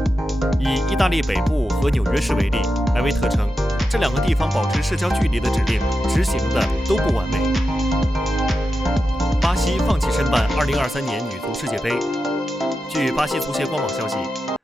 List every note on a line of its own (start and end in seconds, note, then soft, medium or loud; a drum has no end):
0.00 0.16 G#1 medium
0.00 3.95 C4 medium
0.00 1.23 G#4 medium
0.00 2.08 G5 medium
0.00 1.23 A#5 medium
0.06 kick loud
0.06 closed hi-hat medium
0.18 0.39 G#1 loud
0.18 0.31 D#4 medium
0.18 0.31 G#4 medium
0.18 0.31 A#4 medium
0.18 0.31 C5 medium
0.18 0.31 G5 medium
0.29 open hi-hat loud
0.41 0.63 G#1 medium
0.41 0.54 D#4 medium
0.41 0.54 G#4 medium
0.41 0.54 A#4 medium
0.41 0.54 C5 medium
0.41 0.54 F5 medium
0.41 closed hi-hat soft
0.53 kick loud
0.53 closed hi-hat medium
0.65 0.97 G#1 medium
0.65 0.97 D#4 medium
0.65 0.97 G#4 medium
0.65 0.97 A#4 medium
0.65 0.97 C5 medium
0.65 0.97 G5 loud
0.65 closed hi-hat soft
0.76 open hi-hat loud
0.89 closed hi-hat soft
1.00 1.33 G#1 medium
1.00 1.13 D#4 medium
1.00 1.13 G#4 medium
1.00 1.13 A#4 medium
1.00 1.13 C5 medium
1.00 1.13 G5 medium
1.00 kick loud
1.00 closed hi-hat medium
1.23 open hi-hat loud
1.35 1.68 A#1 loud
1.35 1.48 D4 medium
1.35 1.48 A4 medium
1.35 1.48 A#4 medium
1.35 1.48 C5 medium
1.35 1.48 F5 medium
1.35 closed hi-hat soft
1.46 4.00 A#3 medium
1.46 kick loud
1.46 closed hi-hat medium
1.62 4.00 D5 medium
1.70 2.03 A#1 loud
1.70 1.91 D4 medium
1.70 1.91 A4 medium
1.70 1.91 A#4 medium
1.70 1.91 C5 medium
1.70 1.91 F5 medium
1.70 open hi-hat loud
1.82 kick medium
1.82 closed hi-hat soft
1.93 3.34 A5 medium
1.93 kick loud
1.93 closed hi-hat medium
2.06 2.27 A#1 loud
2.06 2.18 D4 medium
2.06 2.18 A4 medium
2.06 2.18 A#4 medium
2.06 2.18 C5 medium
2.06 2.18 F5 medium
2.06 closed hi-hat soft
2.17 open hi-hat medium
2.29 2.50 A#1 medium
2.29 2.42 D4 medium
2.29 2.42 A4 medium
2.29 2.42 A#4 medium
2.29 2.42 C5 medium
2.29 2.42 D5 medium
2.29 closed hi-hat soft
2.40 kick loud
2.40 closed hi-hat medium
2.53 2.85 A#1 medium
2.53 2.85 D4 medium
2.53 2.85 A4 medium
2.53 2.85 A#4 medium
2.53 2.85 C5 medium
2.53 2.85 F5 loud
2.53 closed hi-hat soft
2.64 open hi-hat loud
2.76 closed hi-hat soft
2.87 2.97 A#1 medium
2.87 2.98 D4 medium
2.87 2.98 A4 medium
2.87 2.98 A#4 medium
2.87 2.98 C5 medium
2.87 2.98 F5 loud
2.87 kick loud
2.87 closed hi-hat medium
2.99 3.20 A#1 medium
2.99 3.12 D4 medium
2.99 3.12 A4 medium
2.99 3.12 A#4 medium
2.99 3.12 C5 medium
2.99 3.12 F5 medium
3.11 open hi-hat loud
3.23 3.31 A#1 loud
3.23 3.33 D4 medium
3.23 3.33 A4 medium
3.23 3.33 A#4 medium
3.23 3.33 C5 medium
3.23 3.33 F5 medium
3.23 closed hi-hat soft
3.34 5.73 D4 medium
3.34 10.83 C5 medium
3.34 10.83 C6 medium
3.34 kick loud
3.34 closed hi-hat medium
3.55 3.91 G1 medium
3.55 3.78 F4 medium
3.55 6.86 G4 medium
3.55 3.78 G4 medium
3.55 3.78 A#4 medium
3.55 3.78 D5 medium
3.55 3.78 G5 medium
3.55 open hi-hat medium
3.67 4.98 F5 medium
3.67 closed hi-hat soft
3.73 8.73 A#5 medium
3.81 kick loud
3.81 clap loud
3.81 closed hi-hat medium
3.93 4.14 G1 medium
3.93 4.06 F4 medium
3.93 4.06 G4 medium
3.93 4.06 A#4 medium
3.93 4.06 D5 medium
3.93 4.06 G5 medium
4.04 open hi-hat loud
4.17 4.38 G1 medium
4.17 4.29 F4 medium
4.17 4.29 G4 medium
4.17 4.29 A#4 medium
4.17 4.29 D5 medium
4.17 4.29 F5 medium
4.17 closed hi-hat soft
4.28 kick loud
4.28 closed hi-hat medium
4.40 4.72 G2 medium
4.40 4.72 F4 medium
4.40 4.72 G4 medium
4.40 4.72 A#4 medium
4.40 4.72 D5 medium
4.40 4.72 G5 loud
4.40 closed hi-hat soft
4.51 open hi-hat loud
4.63 closed hi-hat soft
4.75 5.08 G2 loud
4.75 4.88 F4 medium
4.75 4.88 G4 medium
4.75 4.88 A#4 medium
4.75 4.88 D5 medium
4.75 4.88 G5 medium
4.75 kick loud
4.75 clap loud
4.75 closed hi-hat medium
4.98 11.50 C4 medium
4.98 open hi-hat loud
5.10 5.43 C2 medium
5.10 5.23 E4 medium
5.10 5.23 G4 medium
5.10 5.23 A#4 medium
5.10 5.23 C5 medium
5.10 6.86 E5 medium
5.10 5.23 G5 medium
5.10 closed hi-hat soft
5.22 kick loud
5.22 closed hi-hat medium
5.45 5.78 C2 medium
5.45 5.66 E4 medium
5.45 5.66 G4 medium
5.45 5.66 A#4 medium
5.45 5.66 C5 medium
5.45 5.66 G5 medium
5.45 open hi-hat loud
5.57 kick medium
5.57 closed hi-hat soft
5.68 kick loud
5.68 clap loud
5.68 closed hi-hat medium
5.81 6.02 C2 loud
5.81 5.93 E4 medium
5.81 5.93 G4 medium
5.81 5.93 A#4 medium
5.81 5.93 C5 medium
5.81 5.93 G5 medium
5.81 closed hi-hat soft
5.92 open hi-hat medium
6.04 6.25 C2 medium
6.04 6.17 E4 medium
6.04 6.17 G4 medium
6.04 6.17 A#4 medium
6.04 6.17 C5 medium
6.04 6.17 E5 medium
6.04 closed hi-hat soft
6.15 kick loud
6.15 closed hi-hat medium
6.28 6.60 C2 medium
6.28 6.60 E4 medium
6.28 6.60 G4 medium
6.28 6.60 A#4 medium
6.28 6.60 C5 medium
6.28 6.60 G5 loud
6.28 closed hi-hat soft
6.39 open hi-hat loud
6.51 closed hi-hat soft
6.62 6.95 C2 medium
6.62 6.75 E4 medium
6.62 6.75 G4 medium
6.62 6.75 A#4 medium
6.62 6.75 C5 medium
6.62 6.75 G5 medium
6.62 kick loud
6.62 clap loud
6.62 closed hi-hat medium
6.86 open hi-hat loud
6.98 7.30 G#1 loud
6.98 7.10 D#4 medium
6.98 7.10 G#4 medium
6.98 7.10 A#4 medium
6.98 7.10 C5 medium
6.98 7.10 G5 medium
6.98 closed hi-hat medium
7.09 kick loud
7.09 closed hi-hat medium
7.14 8.73 G#4 medium
7.32 7.66 G#1 loud
7.32 7.53 D#4 medium
7.32 7.53 G#4 medium
7.32 7.53 A#4 medium
7.32 7.53 C5 medium
7.32 7.53 G5 medium
7.32 open hi-hat medium
7.40 9.35 G5 medium
7.45 closed hi-hat medium
7.56 kick loud
7.56 clap loud
7.56 closed hi-hat medium
7.68 7.89 G#1 loud
7.68 7.80 D#4 medium
7.68 7.80 G#4 medium
7.68 7.80 A#4 medium
7.68 7.81 C5 medium
7.68 7.80 G5 medium
7.79 open hi-hat medium
7.92 8.13 G#1 loud
7.92 8.04 D#4 medium
7.92 8.04 G#4 medium
7.92 8.04 A#4 medium
7.92 8.04 C5 medium
7.92 8.04 F5 medium
7.92 closed hi-hat medium
8.03 kick loud
8.03 closed hi-hat medium
8.15 8.47 G#1 medium
8.15 8.47 D#4 loud
8.15 8.47 G#4 medium
8.15 8.47 A#4 medium
8.15 8.47 C5 medium
8.15 8.47 G5 loud
8.15 closed hi-hat soft
8.26 open hi-hat loud
8.39 closed hi-hat medium
8.50 8.83 G#1 medium
8.50 8.63 D#4 medium
8.50 8.63 G#4 medium
8.50 8.63 A#4 medium
8.50 8.63 C5 medium
8.50 8.63 G5 loud
8.50 kick loud
8.50 clap loud
8.50 closed hi-hat medium
8.73 open hi-hat loud
8.85 9.18 A#1 loud
8.85 8.98 D4 medium
8.85 8.98 A4 medium
8.85 8.98 A#4 medium
8.85 8.98 C5 medium
8.85 8.98 F5 medium
8.85 closed hi-hat medium
8.90 11.50 A#3 medium
8.97 kick loud
8.97 closed hi-hat medium
9.09 closed hi-hat soft
9.20 9.53 A#1 loud
9.20 9.41 D4 medium
9.20 9.41 A4 medium
9.20 9.41 A#4 medium
9.20 9.41 C5 medium
9.20 11.50 D5 medium
9.20 9.41 F5 medium
9.20 open hi-hat loud
9.32 kick medium
9.32 closed hi-hat medium
9.37 10.84 A5 medium
9.43 kick loud
9.43 clap loud
9.43 closed hi-hat medium
9.56 9.77 A#1 loud
9.56 9.68 D4 medium
9.56 9.68 A4 medium
9.56 9.68 A#4 medium
9.56 9.68 C5 medium
9.56 9.68 F5 medium
9.56 closed hi-hat soft
9.67 open hi-hat medium
9.79 10.00 A#1 loud
9.79 9.91 D4 medium
9.79 9.91 A4 medium
9.79 9.91 A#4 medium
9.79 9.91 C5 medium
9.79 9.91 D5 medium
9.79 closed hi-hat medium
9.90 kick loud
9.90 closed hi-hat medium
10.02 10.35 A#1 medium
10.02 10.35 D4 loud
10.02 10.35 A4 medium
10.02 10.35 A#4 medium
10.02 10.35 C5 medium
10.02 10.35 F5 loud
10.02 closed hi-hat soft
10.14 open hi-hat loud
10.26 closed hi-hat medium
10.37 10.47 A#1 loud
10.37 10.48 D4 loud
10.37 10.48 A4 medium
10.37 10.48 A#4 medium
10.37 10.48 C5 medium
10.37 10.48 F5 loud
10.37 kick loud
10.37 clap loud
10.37 closed hi-hat medium
10.49 10.70 A#1 loud
10.49 10.62 D4 medium
10.49 10.62 A4 medium
10.49 10.62 A#4 medium
10.49 10.62 C5 medium
10.49 10.62 F5 loud
10.49 snare medium
10.49 closed hi-hat soft
10.61 open hi-hat loud
10.73 10.82 A#1 loud
10.73 10.83 D4 medium
10.73 10.83 A4 medium
10.73 10.83 A#4 medium
10.73 10.83 C5 medium
10.73 10.83 F5 loud
10.73 snare loud
10.73 closed hi-hat medium
10.84 13.23 D4 medium
10.84 14.56 C5 medium
10.84 14.56 C6 medium
10.84 closed hi-hat medium
10.84 crash medium
10.92 12.48 F5 medium
11.08 11.28 D4 medium
11.08 11.28 F4 medium
11.08 11.28 G4 medium
11.08 14.36 G4 medium
11.08 11.28 A#4 medium
11.08 11.28 F5 medium
11.08 open hi-hat medium
11.20 closed hi-hat soft
11.31 closed hi-hat medium
11.43 11.56 D4 medium
11.43 11.56 F4 medium
11.43 11.56 G4 medium
11.43 11.56 A#4 medium
11.43 11.56 F5 medium
11.49 14.56 A#5 medium
11.54 open hi-hat medium
11.67 11.79 D4 medium
11.67 11.79 F4 medium
11.67 11.79 G4 medium
11.67 11.79 A#4 medium
11.67 11.79 E5 medium
11.67 closed hi-hat soft
11.78 closed hi-hat medium
11.90 12.22 D4 medium
11.90 12.22 F4 medium
11.90 12.22 G4 medium
11.90 12.22 A#4 medium
11.90 12.22 F5 loud
11.90 closed hi-hat soft
12.01 open hi-hat medium
12.14 closed hi-hat soft
12.25 12.38 D4 medium
12.25 12.38 F4 medium
12.25 12.38 G4 medium
12.25 12.38 A#4 medium
12.25 12.38 F5 medium
12.25 closed hi-hat medium
12.48 14.56 C4 medium
12.48 open hi-hat loud
12.60 12.73 C4 medium
12.60 12.73 E4 medium
12.60 12.73 G4 medium
12.60 12.73 A#4 medium
12.60 12.73 E5 medium
12.60 closed hi-hat soft
12.72 closed hi-hat medium
12.82 14.36 E5 medium
12.95 13.16 C4 medium
12.95 13.16 E4 medium
12.95 13.16 G4 medium
12.95 13.16 A#4 medium
12.95 13.16 E5 medium
12.95 open hi-hat medium
13.07 closed hi-hat soft
13.19 closed hi-hat medium
13.31 13.43 C4 medium
13.31 13.43 E4 medium
13.31 13.43 G4 medium
13.31 13.43 A#4 medium
13.31 13.43 E5 medium
13.42 open hi-hat medium
13.54 13.66 C4 medium
13.54 13.66 E4 medium
13.54 13.66 G4 medium
13.54 13.67 A#4 medium
13.54 13.66 D5 medium
13.54 closed hi-hat soft
13.65 closed hi-hat medium
13.78 14.10 C4 medium
13.78 14.10 E4 medium
13.78 14.10 G4 medium
13.78 14.09 A#4 medium
13.78 14.10 E5 medium
13.78 closed hi-hat soft
13.89 open hi-hat medium
14.01 closed hi-hat soft
14.12 14.25 C4 medium
14.12 14.25 E4 medium
14.12 14.25 G4 medium
14.12 14.25 A#4 medium
14.12 14.25 E5 medium
14.12 closed hi-hat medium
14.24 closed hi-hat soft
14.36 open hi-hat loud
14.41 14.56 G#3 medium
14.48 14.56 C4 medium
14.48 14.56 G4 medium
14.48 14.56 G#4 medium
14.48 14.56 A#4 medium
14.48 14.56 D#5 medium
14.48 closed hi-hat soft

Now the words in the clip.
以意大利北部和纽约市为例，莱维特称。这两个地方保持社交距离的指令执行的都不完美。巴西放弃申办2023年女足世界杯。据巴西足协官网消息，